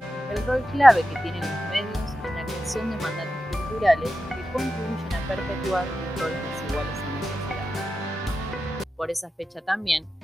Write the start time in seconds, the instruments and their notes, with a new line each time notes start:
Already playing: clean electric guitar C3 E3 G3 E4, fingered electric bass C3, electric slide guitar C5, felt piano D5
0.11 clean electric guitar C4, felt piano C5
0.36 fingered electric bass G1, clean electric guitar G3, electric slide guitar D5, felt piano G5, kick, closed hi-hat
0.63 fingered electric bass G1, clean electric guitar D4
0.89 fingered electric bass G1, clean electric guitar G3, felt piano D5, snare, closed hi-hat
1.16 fingered electric bass G1, clean electric guitar B3, electric slide guitar F#5
1.42 fingered electric bass G2, clean electric guitar A4, felt piano E5, electric slide guitar G5, snare, closed hi-hat
1.69 clean electric guitar D4, felt piano D5
1.95 fingered electric bass D2, clean electric guitar D3, felt piano F#5, kick, closed hi-hat
2.21 fingered electric bass D2, clean electric guitar C4, electric slide guitar B4
2.48 fingered electric bass D2, clean electric guitar D3, felt piano C5, snare, closed hi-hat
2.74 fingered electric bass D2, clean electric guitar F#4, electric slide guitar B4
3.00 fingered electric bass D3, clean electric guitar A4, electric slide guitar C5, felt piano D5, snare, closed hi-hat
3.26 clean electric guitar C4, felt piano C5
3.53 fingered electric bass E1, clean electric guitar E2, electric slide guitar D5, felt piano G5, kick, closed hi-hat
3.79 fingered electric bass E1, clean electric guitar E3
4.05 fingered electric bass E1, clean electric guitar G3, felt piano B4, snare, closed hi-hat
4.31 fingered electric bass E1, clean electric guitar B3, electric slide guitar F#5
4.58 fingered electric bass E2, clean electric guitar B4, felt piano D5, electric slide guitar G5, snare, closed hi-hat
4.85 clean electric guitar D4, felt piano B4
5.11 fingered electric bass C2, overdriven electric guitar C3 G3 C4 E4, clean electric guitar C3, felt piano G5, kick, closed hi-hat
5.38 fingered electric bass C2, clean electric guitar E3, electric slide guitar B4
5.63 fingered electric bass C2, clean electric guitar G3, felt piano C4, snare, closed hi-hat
5.90 fingered electric bass C2, clean electric guitar E4
6.16 fingered electric bass F#1, electric slide guitar C5, felt piano D5, snare, closed hi-hat
6.43 overdriven electric guitar C3 G3 C4 E4, clean electric guitar C4, felt piano C5
6.69 fingered electric bass G1, overdriven electric guitar G2 D3 G3 B3 D4, clean electric guitar G3, felt piano G5, kick, closed hi-hat
6.73 electric slide guitar D5
6.96 fingered electric bass G1, clean electric guitar D4
7.22 fingered electric bass G1, clean electric guitar G3, felt piano D5, snare, closed hi-hat
7.48 fingered electric bass G1, clean electric guitar B3, electric slide guitar F#5
7.75 fingered electric bass G2, clean electric guitar A4, felt piano E5, electric slide guitar G5, snare, closed hi-hat
8.01 overdriven electric guitar G2 D3 G3 B3 D4, clean electric guitar D4, felt piano D5
8.27 fingered electric bass D2, clean electric guitar D3, overdriven electric guitar D3 A3 C4 F#4, felt piano F#5, kick, closed hi-hat
8.53 fingered electric bass D2, clean electric guitar C4, electric slide guitar B4
8.80 clean electric guitar D3, felt piano C5, snare, closed hi-hat